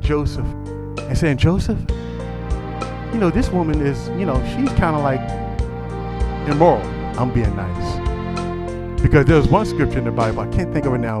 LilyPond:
<<
  \new Staff \with { instrumentName = "Grand piano" } { \time 6/8 \key bes \major \tempo 4. = 65 << { r2. | r2. | r2 r16 f''16 g''8 | r2. |
r2. | r2. | } \\ { <d d''>8 d'8 bes'8 d''4. | bes8 c''8 g'8 c''8 bes8 c''8 | bes8 bes'8 d''8 bes'8 d''8 bes'8 | bes8 g'8 bes8 g'8 bes8 g'8 |
f8 f'8 a'8 f'8 c''8 f'8 | bes8 f'8 d''8 f'8 d''8 f'8 | } >> }
  \new Staff \with { instrumentName = "French horn section" } { \time 6/8 \key bes \major r2. | r2. | r2. | r2. |
r2. | f'4 d'2 | }
  \new Staff \with { instrumentName = "String section" } { \time 6/8 \key bes \major << { r2. | <ees c' g'>2. | <d bes g'>2. | <ees c' g'>2. |
<c a f'>2. | r2. | } \\ { r2. | g2.~ | g2.~ | g2. |
f2. | r2. | } >> }
  \new Staff \with { instrumentName = "Fingered electric bass" } { \clef bass \time 6/8 \key bes \major g,,2~ g,,8 a,,8 | bes,,2~ bes,,8 a,,8 | bes,,2~ bes,,8 a,,8 | bes,,2~ bes,,8 g,,8 |
f,,2~ f,,8 a,,8 | bes,,2~ bes,,8 a,,8 | }
  \new DrumStaff \with { instrumentName = "Drums" } \drummode { \time 6/8 <hh bd>8 hh8 hh8 <hh ss>8 hh8 hh8 | <cymc bd>8 hh8 <hh bd>8 <hh ss>8 hh8 hh8 | <hh bd>8 hh8 <hh bd>8 <hh ss>8 hh8 hh8 | <hh bd>8 hh8 <hh bd>8 <hh ss>8 hh8 hh8 |
<hh bd>8 hh8 <hh bd>8 <hh ss>8 hh8 <hh bd>8 | <cymc bd>8 hh8 hh8 <hh sn>8 hh8 hh8 | }
>>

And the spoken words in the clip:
Joseph and saying, Joseph, you know, this woman is, you know, she's kind of like immoral. I'm being nice. Because there's one scripture in the Bible, I can't think of it now.